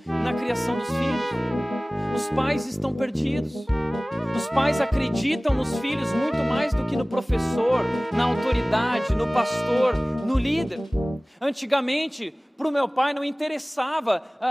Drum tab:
SD |------------------|------------------|--o-o-ooo-o---o-o-|--o-o-ooo-o---o-o-|
BD |------------------|------------------|o-----------o-----|o-----------o-----|

SD |--o-o-ooo-o---o-o-|-oo-ooooo-oo-ooooo|------------------|
BD |o-----------o-----|o-------o---o-----|o-----------------|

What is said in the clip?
na criação dos filhos. Os pais estão perdidos. Os pais acreditam nos filhos muito mais do que no professor, na autoridade, no pastor, no líder. Antigamente, para o meu pai não interessava